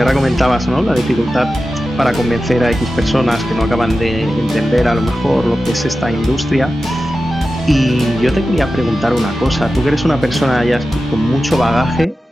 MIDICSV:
0, 0, Header, 1, 6, 480
1, 0, Start_track
1, 0, Key_signature, 1, "minor"
1, 0, Tempo, 585938
1, 306, Time_signature, 4, 2, 24, 8
1, 9866, End_track
2, 0, Start_track
2, 0, Title_t, "Lead electric guitar"
2, 0, Program_c, 0, 29
2, 0, Note_on_c, 0, 67, 87
2, 311, Note_off_c, 0, 67, 0
2, 1049, Note_on_c, 0, 81, 96
2, 1156, Note_off_c, 0, 81, 0
2, 1164, Note_on_c, 0, 79, 84
2, 1288, Note_off_c, 0, 79, 0
2, 1288, Note_on_c, 0, 76, 83
2, 1396, Note_off_c, 0, 76, 0
2, 1419, Note_on_c, 0, 74, 89
2, 1525, Note_off_c, 0, 74, 0
2, 1525, Note_on_c, 0, 71, 95
2, 1653, Note_off_c, 0, 71, 0
2, 1653, Note_on_c, 0, 70, 96
2, 1759, Note_off_c, 0, 70, 0
2, 1784, Note_on_c, 0, 69, 89
2, 1885, Note_off_c, 0, 69, 0
2, 1895, Note_on_c, 0, 67, 99
2, 2026, Note_off_c, 0, 67, 0
2, 2026, Note_on_c, 0, 64, 90
2, 2126, Note_off_c, 0, 64, 0
2, 2136, Note_on_c, 0, 62, 84
2, 2241, Note_off_c, 0, 62, 0
2, 2254, Note_on_c, 0, 64, 88
2, 3177, Note_off_c, 0, 64, 0
2, 3459, Note_on_c, 0, 71, 93
2, 3680, Note_off_c, 0, 71, 0
2, 3691, Note_on_c, 0, 74, 87
2, 3917, Note_off_c, 0, 74, 0
2, 3936, Note_on_c, 0, 76, 88
2, 4159, Note_off_c, 0, 76, 0
2, 4186, Note_on_c, 0, 71, 105
2, 5103, Note_off_c, 0, 71, 0
2, 5616, Note_on_c, 0, 83, 97
2, 5839, Note_off_c, 0, 83, 0
2, 5855, Note_on_c, 0, 81, 85
2, 5986, Note_off_c, 0, 81, 0
2, 5986, Note_on_c, 0, 79, 96
2, 6088, Note_off_c, 0, 79, 0
2, 6105, Note_on_c, 0, 81, 88
2, 6207, Note_off_c, 0, 81, 0
2, 6208, Note_on_c, 0, 76, 91
2, 6342, Note_off_c, 0, 76, 0
2, 6342, Note_on_c, 0, 74, 88
2, 6463, Note_off_c, 0, 74, 0
2, 6463, Note_on_c, 0, 71, 96
2, 6566, Note_off_c, 0, 71, 0
2, 6592, Note_on_c, 0, 74, 85
2, 6690, Note_off_c, 0, 74, 0
2, 6703, Note_on_c, 0, 69, 93
2, 6828, Note_off_c, 0, 69, 0
2, 6828, Note_on_c, 0, 67, 89
2, 6928, Note_off_c, 0, 67, 0
2, 6942, Note_on_c, 0, 64, 91
2, 7062, Note_off_c, 0, 64, 0
2, 7062, Note_on_c, 0, 67, 88
2, 7165, Note_off_c, 0, 67, 0
2, 7170, Note_on_c, 0, 62, 89
2, 7278, Note_off_c, 0, 62, 0
2, 7297, Note_on_c, 0, 62, 91
2, 8215, Note_off_c, 0, 62, 0
2, 9446, Note_on_c, 0, 83, 107
2, 9670, Note_off_c, 0, 83, 0
2, 9684, Note_on_c, 0, 81, 90
2, 9792, Note_off_c, 0, 81, 0
2, 9810, Note_on_c, 0, 79, 94
2, 9866, Note_off_c, 0, 79, 0
2, 9866, End_track
3, 0, Start_track
3, 0, Title_t, "Synth drone"
3, 0, Program_c, 1, 95
3, 0, Note_on_c, 1, 64, 81
3, 290, Note_off_c, 1, 64, 0
3, 796, Note_on_c, 1, 62, 72
3, 797, Note_on_c, 1, 69, 67
3, 802, Note_on_c, 1, 76, 85
3, 1742, Note_off_c, 1, 76, 0
3, 1745, Note_off_c, 1, 62, 0
3, 1746, Note_off_c, 1, 69, 0
3, 1747, Note_on_c, 1, 64, 78
3, 1752, Note_on_c, 1, 76, 87
3, 1753, Note_on_c, 1, 71, 76
3, 3416, Note_off_c, 1, 64, 0
3, 3419, Note_off_c, 1, 71, 0
3, 4132, Note_off_c, 1, 76, 0
3, 4628, Note_on_c, 1, 57, 64
3, 4628, Note_on_c, 1, 64, 85
3, 4631, Note_on_c, 1, 50, 80
3, 5582, Note_off_c, 1, 57, 0
3, 5583, Note_off_c, 1, 50, 0
3, 5593, Note_on_c, 1, 52, 83
3, 5596, Note_on_c, 1, 59, 71
3, 7255, Note_off_c, 1, 52, 0
3, 7257, Note_off_c, 1, 59, 0
3, 7955, Note_off_c, 1, 64, 0
3, 8459, Note_on_c, 1, 57, 68
3, 8468, Note_on_c, 1, 64, 84
3, 8471, Note_on_c, 1, 50, 86
3, 9413, Note_off_c, 1, 57, 0
3, 9418, Note_on_c, 1, 52, 86
3, 9419, Note_off_c, 1, 50, 0
3, 9423, Note_on_c, 1, 59, 81
3, 9866, Note_off_c, 1, 52, 0
3, 9866, Note_off_c, 1, 59, 0
3, 9866, Note_off_c, 1, 64, 0
3, 9866, End_track
4, 0, Start_track
4, 0, Title_t, "Distorted electric guitar"
4, 0, Program_c, 2, 30
4, 66, Note_on_c, 2, 40, 96
4, 70, Note_on_c, 2, 47, 82
4, 73, Note_on_c, 2, 52, 95
4, 299, Note_off_c, 2, 40, 0
4, 301, Note_off_c, 2, 47, 0
4, 303, Note_off_c, 2, 52, 0
4, 311, Note_on_c, 2, 47, 108
4, 313, Note_on_c, 2, 54, 87
4, 317, Note_on_c, 2, 59, 107
4, 779, Note_off_c, 2, 47, 0
4, 782, Note_on_c, 2, 50, 90
4, 783, Note_off_c, 2, 54, 0
4, 786, Note_off_c, 2, 59, 0
4, 786, Note_on_c, 2, 57, 97
4, 791, Note_on_c, 2, 62, 97
4, 1251, Note_off_c, 2, 50, 0
4, 1255, Note_off_c, 2, 57, 0
4, 1261, Note_off_c, 2, 62, 0
4, 1261, Note_on_c, 2, 50, 99
4, 1265, Note_on_c, 2, 57, 88
4, 1271, Note_on_c, 2, 62, 103
4, 1740, Note_off_c, 2, 50, 0
4, 1741, Note_off_c, 2, 57, 0
4, 1745, Note_off_c, 2, 62, 0
4, 1749, Note_on_c, 2, 40, 97
4, 1749, Note_on_c, 2, 47, 92
4, 1756, Note_on_c, 2, 52, 90
4, 2220, Note_off_c, 2, 40, 0
4, 2224, Note_off_c, 2, 47, 0
4, 2228, Note_off_c, 2, 52, 0
4, 2230, Note_on_c, 2, 40, 92
4, 2239, Note_on_c, 2, 47, 105
4, 2239, Note_on_c, 2, 52, 103
4, 2464, Note_off_c, 2, 40, 0
4, 2465, Note_off_c, 2, 47, 0
4, 2468, Note_on_c, 2, 50, 94
4, 2469, Note_off_c, 2, 52, 0
4, 2475, Note_on_c, 2, 57, 104
4, 2476, Note_on_c, 2, 62, 103
4, 2704, Note_off_c, 2, 50, 0
4, 2707, Note_off_c, 2, 57, 0
4, 2708, Note_off_c, 2, 62, 0
4, 2712, Note_on_c, 2, 45, 82
4, 2718, Note_on_c, 2, 52, 102
4, 2721, Note_on_c, 2, 57, 102
4, 2946, Note_off_c, 2, 45, 0
4, 2949, Note_off_c, 2, 52, 0
4, 2951, Note_off_c, 2, 57, 0
4, 2953, Note_on_c, 2, 43, 99
4, 2957, Note_on_c, 2, 50, 94
4, 2963, Note_on_c, 2, 55, 93
4, 3187, Note_off_c, 2, 43, 0
4, 3189, Note_off_c, 2, 50, 0
4, 3192, Note_off_c, 2, 55, 0
4, 3195, Note_on_c, 2, 40, 93
4, 3200, Note_on_c, 2, 47, 98
4, 3202, Note_on_c, 2, 52, 104
4, 3428, Note_off_c, 2, 40, 0
4, 3430, Note_off_c, 2, 47, 0
4, 3432, Note_off_c, 2, 52, 0
4, 3434, Note_on_c, 2, 50, 112
4, 3439, Note_on_c, 2, 57, 106
4, 3442, Note_on_c, 2, 62, 105
4, 3907, Note_off_c, 2, 50, 0
4, 3910, Note_off_c, 2, 57, 0
4, 3912, Note_off_c, 2, 62, 0
4, 3914, Note_on_c, 2, 40, 94
4, 3919, Note_on_c, 2, 47, 87
4, 3923, Note_on_c, 2, 52, 94
4, 4146, Note_off_c, 2, 47, 0
4, 4148, Note_off_c, 2, 40, 0
4, 4152, Note_off_c, 2, 52, 0
4, 4156, Note_on_c, 2, 47, 108
4, 4158, Note_on_c, 2, 54, 98
4, 4161, Note_on_c, 2, 59, 113
4, 4628, Note_off_c, 2, 47, 0
4, 4630, Note_off_c, 2, 54, 0
4, 4631, Note_off_c, 2, 59, 0
4, 4632, Note_on_c, 2, 50, 87
4, 4638, Note_on_c, 2, 57, 87
4, 4641, Note_on_c, 2, 62, 94
4, 5102, Note_off_c, 2, 50, 0
4, 5107, Note_off_c, 2, 62, 0
4, 5110, Note_off_c, 2, 57, 0
4, 5112, Note_on_c, 2, 50, 92
4, 5117, Note_on_c, 2, 62, 105
4, 5118, Note_on_c, 2, 57, 106
4, 5586, Note_off_c, 2, 50, 0
4, 5589, Note_off_c, 2, 62, 0
4, 5590, Note_off_c, 2, 57, 0
4, 5596, Note_on_c, 2, 40, 83
4, 5599, Note_on_c, 2, 47, 90
4, 5603, Note_on_c, 2, 52, 100
4, 6058, Note_off_c, 2, 40, 0
4, 6062, Note_off_c, 2, 47, 0
4, 6066, Note_off_c, 2, 52, 0
4, 6068, Note_on_c, 2, 40, 91
4, 6072, Note_on_c, 2, 47, 107
4, 6076, Note_on_c, 2, 52, 116
4, 6299, Note_off_c, 2, 47, 0
4, 6300, Note_off_c, 2, 52, 0
4, 6302, Note_on_c, 2, 50, 96
4, 6304, Note_off_c, 2, 40, 0
4, 6304, Note_on_c, 2, 57, 87
4, 6311, Note_on_c, 2, 62, 109
4, 6537, Note_off_c, 2, 50, 0
4, 6540, Note_off_c, 2, 57, 0
4, 6540, Note_on_c, 2, 45, 85
4, 6546, Note_off_c, 2, 62, 0
4, 6546, Note_on_c, 2, 52, 91
4, 6549, Note_on_c, 2, 57, 101
4, 6777, Note_on_c, 2, 43, 99
4, 6780, Note_off_c, 2, 45, 0
4, 6782, Note_off_c, 2, 52, 0
4, 6783, Note_on_c, 2, 50, 93
4, 6785, Note_off_c, 2, 57, 0
4, 6786, Note_on_c, 2, 55, 104
4, 7013, Note_off_c, 2, 43, 0
4, 7016, Note_on_c, 2, 40, 84
4, 7021, Note_off_c, 2, 50, 0
4, 7022, Note_off_c, 2, 55, 0
4, 7025, Note_on_c, 2, 47, 105
4, 7028, Note_on_c, 2, 52, 105
4, 7252, Note_off_c, 2, 47, 0
4, 7256, Note_on_c, 2, 50, 95
4, 7258, Note_off_c, 2, 40, 0
4, 7258, Note_off_c, 2, 52, 0
4, 7262, Note_on_c, 2, 57, 99
4, 7267, Note_on_c, 2, 62, 108
4, 7737, Note_off_c, 2, 50, 0
4, 7739, Note_off_c, 2, 57, 0
4, 7742, Note_off_c, 2, 62, 0
4, 7744, Note_on_c, 2, 40, 79
4, 7748, Note_on_c, 2, 47, 89
4, 7749, Note_on_c, 2, 52, 92
4, 7972, Note_off_c, 2, 47, 0
4, 7980, Note_off_c, 2, 40, 0
4, 7982, Note_on_c, 2, 47, 98
4, 7984, Note_off_c, 2, 52, 0
4, 7984, Note_on_c, 2, 54, 113
4, 7991, Note_on_c, 2, 59, 106
4, 8459, Note_off_c, 2, 47, 0
4, 8460, Note_off_c, 2, 54, 0
4, 8463, Note_off_c, 2, 59, 0
4, 8466, Note_on_c, 2, 50, 104
4, 8471, Note_on_c, 2, 57, 101
4, 8475, Note_on_c, 2, 62, 88
4, 8934, Note_off_c, 2, 50, 0
4, 8937, Note_off_c, 2, 57, 0
4, 8944, Note_off_c, 2, 62, 0
4, 8944, Note_on_c, 2, 50, 100
4, 8947, Note_on_c, 2, 57, 96
4, 8953, Note_on_c, 2, 62, 100
4, 9418, Note_off_c, 2, 50, 0
4, 9419, Note_off_c, 2, 57, 0
4, 9423, Note_off_c, 2, 62, 0
4, 9431, Note_on_c, 2, 47, 103
4, 9432, Note_on_c, 2, 40, 84
4, 9437, Note_on_c, 2, 52, 96
4, 9866, Note_off_c, 2, 40, 0
4, 9866, Note_off_c, 2, 47, 0
4, 9866, Note_off_c, 2, 52, 0
4, 9866, End_track
5, 0, Start_track
5, 0, Title_t, "Fingered electric bass"
5, 0, Program_c, 3, 33
5, 66, Note_on_c, 3, 28, 94
5, 290, Note_off_c, 3, 28, 0
5, 309, Note_on_c, 3, 35, 104
5, 757, Note_off_c, 3, 35, 0
5, 783, Note_on_c, 3, 38, 85
5, 1234, Note_off_c, 3, 38, 0
5, 1266, Note_on_c, 3, 38, 109
5, 1717, Note_off_c, 3, 38, 0
5, 1742, Note_on_c, 3, 28, 86
5, 2195, Note_off_c, 3, 28, 0
5, 2233, Note_on_c, 3, 28, 97
5, 2456, Note_off_c, 3, 28, 0
5, 2472, Note_on_c, 3, 38, 97
5, 2696, Note_off_c, 3, 38, 0
5, 2703, Note_on_c, 3, 33, 90
5, 2931, Note_off_c, 3, 33, 0
5, 2952, Note_on_c, 3, 31, 95
5, 3176, Note_off_c, 3, 31, 0
5, 3195, Note_on_c, 3, 28, 97
5, 3418, Note_off_c, 3, 28, 0
5, 3429, Note_on_c, 3, 38, 94
5, 3880, Note_off_c, 3, 38, 0
5, 3915, Note_on_c, 3, 28, 102
5, 4139, Note_off_c, 3, 28, 0
5, 4152, Note_on_c, 3, 35, 101
5, 4601, Note_off_c, 3, 35, 0
5, 4636, Note_on_c, 3, 38, 88
5, 5083, Note_off_c, 3, 38, 0
5, 5114, Note_on_c, 3, 38, 93
5, 5562, Note_off_c, 3, 38, 0
5, 5585, Note_on_c, 3, 28, 81
5, 6037, Note_off_c, 3, 28, 0
5, 6071, Note_on_c, 3, 28, 98
5, 6296, Note_off_c, 3, 28, 0
5, 6310, Note_on_c, 3, 38, 92
5, 6535, Note_off_c, 3, 38, 0
5, 6547, Note_on_c, 3, 33, 81
5, 6773, Note_off_c, 3, 33, 0
5, 6790, Note_on_c, 3, 31, 96
5, 7015, Note_off_c, 3, 31, 0
5, 7027, Note_on_c, 3, 28, 106
5, 7253, Note_off_c, 3, 28, 0
5, 7278, Note_on_c, 3, 38, 99
5, 7722, Note_off_c, 3, 38, 0
5, 7748, Note_on_c, 3, 28, 94
5, 7973, Note_off_c, 3, 28, 0
5, 7987, Note_on_c, 3, 35, 94
5, 8436, Note_off_c, 3, 35, 0
5, 8459, Note_on_c, 3, 38, 86
5, 8911, Note_off_c, 3, 38, 0
5, 8946, Note_on_c, 3, 38, 103
5, 9394, Note_off_c, 3, 38, 0
5, 9424, Note_on_c, 3, 28, 96
5, 9866, Note_off_c, 3, 28, 0
5, 9866, End_track
6, 0, Start_track
6, 0, Title_t, "Drums"
6, 66, Note_on_c, 9, 49, 104
6, 68, Note_on_c, 9, 36, 112
6, 148, Note_off_c, 9, 49, 0
6, 150, Note_off_c, 9, 36, 0
6, 308, Note_on_c, 9, 36, 100
6, 390, Note_off_c, 9, 36, 0
6, 787, Note_on_c, 9, 53, 83
6, 797, Note_on_c, 9, 38, 123
6, 869, Note_off_c, 9, 53, 0
6, 878, Note_off_c, 9, 38, 0
6, 1265, Note_on_c, 9, 53, 75
6, 1269, Note_on_c, 9, 36, 92
6, 1347, Note_off_c, 9, 53, 0
6, 1351, Note_off_c, 9, 36, 0
6, 1639, Note_on_c, 9, 38, 34
6, 1721, Note_off_c, 9, 38, 0
6, 1751, Note_on_c, 9, 53, 83
6, 1761, Note_on_c, 9, 38, 118
6, 1833, Note_off_c, 9, 53, 0
6, 1843, Note_off_c, 9, 38, 0
6, 2231, Note_on_c, 9, 49, 104
6, 2233, Note_on_c, 9, 36, 101
6, 2313, Note_off_c, 9, 49, 0
6, 2315, Note_off_c, 9, 36, 0
6, 2474, Note_on_c, 9, 36, 106
6, 2556, Note_off_c, 9, 36, 0
6, 2713, Note_on_c, 9, 53, 80
6, 2722, Note_on_c, 9, 38, 124
6, 2794, Note_off_c, 9, 53, 0
6, 2804, Note_off_c, 9, 38, 0
6, 2956, Note_on_c, 9, 36, 112
6, 3038, Note_off_c, 9, 36, 0
6, 3197, Note_on_c, 9, 36, 102
6, 3199, Note_on_c, 9, 53, 67
6, 3279, Note_off_c, 9, 36, 0
6, 3281, Note_off_c, 9, 53, 0
6, 3676, Note_on_c, 9, 53, 74
6, 3686, Note_on_c, 9, 38, 118
6, 3758, Note_off_c, 9, 53, 0
6, 3767, Note_off_c, 9, 38, 0
6, 3917, Note_on_c, 9, 36, 118
6, 3999, Note_off_c, 9, 36, 0
6, 4047, Note_on_c, 9, 38, 32
6, 4129, Note_off_c, 9, 38, 0
6, 4156, Note_on_c, 9, 36, 101
6, 4159, Note_on_c, 9, 53, 71
6, 4238, Note_off_c, 9, 36, 0
6, 4241, Note_off_c, 9, 53, 0
6, 4631, Note_on_c, 9, 53, 89
6, 4641, Note_on_c, 9, 38, 115
6, 4713, Note_off_c, 9, 53, 0
6, 4722, Note_off_c, 9, 38, 0
6, 5111, Note_on_c, 9, 53, 69
6, 5114, Note_on_c, 9, 36, 108
6, 5193, Note_off_c, 9, 53, 0
6, 5196, Note_off_c, 9, 36, 0
6, 5593, Note_on_c, 9, 53, 83
6, 5603, Note_on_c, 9, 38, 123
6, 5675, Note_off_c, 9, 53, 0
6, 5684, Note_off_c, 9, 38, 0
6, 6071, Note_on_c, 9, 36, 102
6, 6072, Note_on_c, 9, 49, 104
6, 6153, Note_off_c, 9, 36, 0
6, 6154, Note_off_c, 9, 49, 0
6, 6311, Note_on_c, 9, 36, 102
6, 6393, Note_off_c, 9, 36, 0
6, 6444, Note_on_c, 9, 38, 34
6, 6526, Note_off_c, 9, 38, 0
6, 6547, Note_on_c, 9, 53, 81
6, 6557, Note_on_c, 9, 38, 121
6, 6629, Note_off_c, 9, 53, 0
6, 6639, Note_off_c, 9, 38, 0
6, 6791, Note_on_c, 9, 36, 112
6, 6872, Note_off_c, 9, 36, 0
6, 7027, Note_on_c, 9, 53, 61
6, 7028, Note_on_c, 9, 36, 102
6, 7109, Note_off_c, 9, 53, 0
6, 7110, Note_off_c, 9, 36, 0
6, 7509, Note_on_c, 9, 53, 71
6, 7519, Note_on_c, 9, 38, 122
6, 7591, Note_off_c, 9, 53, 0
6, 7601, Note_off_c, 9, 38, 0
6, 7749, Note_on_c, 9, 36, 109
6, 7831, Note_off_c, 9, 36, 0
6, 7875, Note_on_c, 9, 38, 35
6, 7957, Note_off_c, 9, 38, 0
6, 7987, Note_on_c, 9, 53, 72
6, 7988, Note_on_c, 9, 36, 108
6, 8069, Note_off_c, 9, 53, 0
6, 8070, Note_off_c, 9, 36, 0
6, 8360, Note_on_c, 9, 38, 37
6, 8442, Note_off_c, 9, 38, 0
6, 8469, Note_on_c, 9, 53, 78
6, 8479, Note_on_c, 9, 38, 118
6, 8551, Note_off_c, 9, 53, 0
6, 8561, Note_off_c, 9, 38, 0
6, 8948, Note_on_c, 9, 36, 104
6, 8948, Note_on_c, 9, 53, 81
6, 9030, Note_off_c, 9, 36, 0
6, 9030, Note_off_c, 9, 53, 0
6, 9427, Note_on_c, 9, 53, 83
6, 9436, Note_on_c, 9, 38, 113
6, 9509, Note_off_c, 9, 53, 0
6, 9518, Note_off_c, 9, 38, 0
6, 9866, End_track
0, 0, End_of_file